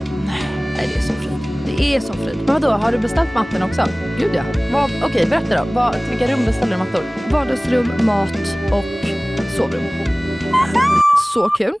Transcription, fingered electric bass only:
0.00 0.37 D2 medium
0.41 0.91 D2 medium
0.95 1.76 D2 medium
2.13 2.30 A1 loud
2.32 3.13 A1 medium
3.51 3.68 A1 medium
3.71 4.00 E2 medium
4.05 4.35 A1 medium
4.40 4.86 A1 medium
4.89 5.06 A1 medium
5.08 5.89 A1 medium
5.92 6.26 A1 medium
6.26 6.96 A2 medium
6.96 7.13 A1 medium
7.64 7.82 E2 medium
7.85 8.65 E2 medium
9.03 9.20 E2 medium
9.22 9.52 B1 medium
9.57 9.86 E2 medium
9.92 10.38 E2 medium
10.40 10.58 E2 loud
10.60 11.02 E2 medium

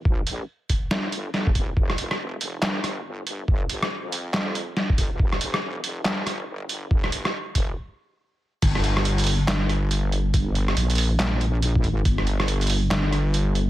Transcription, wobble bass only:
0.00 0.47 A#1 loud
0.91 1.33 G1 medium
1.34 1.75 G1 loud
1.77 2.61 F1 loud
2.62 3.90 G1 medium
3.91 4.75 F2 loud
4.98 5.18 G1 loud
5.20 6.04 F1 loud
6.05 7.32 G1 loud
7.55 7.77 F1 loud
8.62 9.47 G1 loud
9.48 10.75 G1 loud
10.77 11.18 A#1 medium
11.20 11.80 A#1 medium
11.80 12.04 A1 medium
12.05 12.90 G1 loud
12.91 13.70 G1 medium

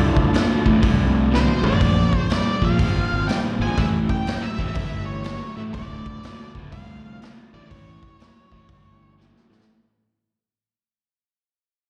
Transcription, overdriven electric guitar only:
0.00 0.30 D2 medium
0.00 0.30 A2 medium
0.33 0.62 D2 medium
0.33 0.62 B2 medium
0.65 0.80 D2 medium
0.65 0.81 A2 medium
0.81 1.28 D2 medium
0.81 1.28 A2 medium
1.31 1.61 D2 medium
1.31 1.61 B2 medium
1.63 1.79 D2 medium
1.63 1.80 A2 medium
1.80 2.27 A#2 medium
1.80 2.27 F3 medium
2.30 2.59 A#2 medium
2.30 2.59 G3 medium
2.62 2.78 A#2 medium
2.62 2.78 F3 medium
2.79 3.25 A#2 medium
2.79 3.26 F3 medium
3.29 3.58 A#2 medium
3.29 3.58 G3 medium
3.61 3.76 A#2 medium
3.61 3.77 F3 medium
3.78 4.24 A2 medium
3.78 4.24 E3 medium
4.27 4.56 A2 medium
4.27 4.56 F#3 medium
4.59 4.75 A2 medium
4.59 4.75 E3 medium
4.76 5.22 A2 medium
4.76 5.22 E3 medium
5.25 5.54 A2 medium
5.25 5.54 F#3 medium
5.58 5.73 A2 medium
5.58 5.73 E3 medium
5.75 6.20 D2 medium
5.75 6.20 A2 medium
6.23 6.52 D2 medium
6.23 6.52 B2 medium
6.55 6.71 D2 medium
6.55 6.71 A2 medium
6.72 7.18 D2 medium
6.72 7.18 A2 medium
7.22 7.50 D2 medium
7.22 7.51 B2 medium
7.54 7.69 D2 medium
7.54 7.69 A2 medium
7.71 8.16 A2 medium
7.71 8.17 E3 medium
8.19 8.48 A2 medium
8.19 8.48 F#3 medium
8.52 8.67 A2 medium
8.52 8.67 E3 medium
8.69 9.14 A2 medium
8.69 9.14 E3 medium
9.18 9.47 A2 medium
9.18 9.47 F#3 medium
9.50 9.65 A2 medium
9.50 9.65 E3 medium

